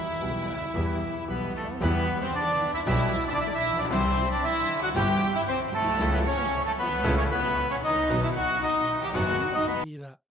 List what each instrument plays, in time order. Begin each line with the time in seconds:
Already playing: bandoneon E4 E5, violin section E4
0.21 grand piano B1 B2 E3 G3 B3 G4, double bass B1
0.74 double bass E2, grand piano E2 E3 G3 B3 G4
1.27 double bass B1, grand piano B1 B2 E3 G3 B3 G4, bandoneon B3 B4, violin section B3
1.55 violin section A3, bandoneon A3 A4
1.81 double bass E2, grand piano E2 E3 G3 B3 G4, string section G3 B3 E4, violin section B3, bandoneon B3 B4
2.21 violin section C4, bandoneon C4 C5
2.35 violin section D4, bandoneon D4 D5
2.74 violin section E4, bandoneon E4 E5
2.86 double bass B1, grand piano B1 B2 E3 G3 B3 G4, string section G3 B3 E4, violin section E4, bandoneon E4 E5
3.30 bandoneon D4 D5 E5, violin section E4
3.36 violin section D4
3.41 bandoneon E4 E5, violin section E4
3.46 violin section D4, bandoneon D5
3.54 bandoneon E4 E5, violin section E4
3.66 double bass A#1
3.72 grand piano A1
3.78 grand piano A#1, bandoneon D4 D5, violin section D4
3.84 grand piano B1
3.90 grand piano C2 C3 E3 G3 C4 G4, double bass C2, string section G3 C4 E4, bandoneon C4 C5, violin section C4
4.31 bandoneon D4 D5, violin section D4
4.44 bandoneon E4 E5, violin section E4
4.83 bandoneon F#4 F#5, violin section F#4
4.95 double bass G1, grand piano G1 G2 E3 G3 C4 G4, string section G3 C4 E4, bandoneon G4 G5, violin section G4
5.36 violin section E4, bandoneon E4 E5
5.48 violin section C4, bandoneon C4 C5
5.73 double bass B1, bandoneon A3 A4, violin section A3
5.80 grand piano A#1
5.86 grand piano B1
5.94 grand piano C2
5.98 double bass C#2, grand piano C#2 C#3 E3 A3 C#4 A4, string section A3 C#4 E4
6.13 violin section B3, bandoneon B3 B4
6.26 bandoneon C#4 C#5, violin section C#4
6.66 violin section A3, bandoneon A3 A4
6.78 violin section B3, bandoneon B3 B4
7.04 double bass C#2, grand piano C#2 C#3 E3 A3 C#4 A4, string section A3 C#4 E4
7.18 violin section C#4, bandoneon C#4 C#5
7.30 violin section B3, bandoneon B3 B4
7.71 violin section C#4, bandoneon C#4 C#5
7.84 violin section D#4, bandoneon D#4 D#5
8.09 double bass B1, grand piano B1 B2 D#3 F#3 B3 F#4, string section F#3 B3 D#4
8.23 violin section E4, bandoneon E4 E5
8.36 violin section F#4, bandoneon F#4 F#5
8.63 violin section D#4, bandoneon D#4 D#5
9.02 violin section G4, bandoneon G4 G5
9.14 grand piano F#1 F#2 D#3 F#3 B3 F#4, double bass F#1, string section F#3 B3 D#4, violin section F#4, bandoneon F#4 F#5
9.55 bandoneon D#4 D#5, violin section D#4
9.68 violin section B3, bandoneon B3 B4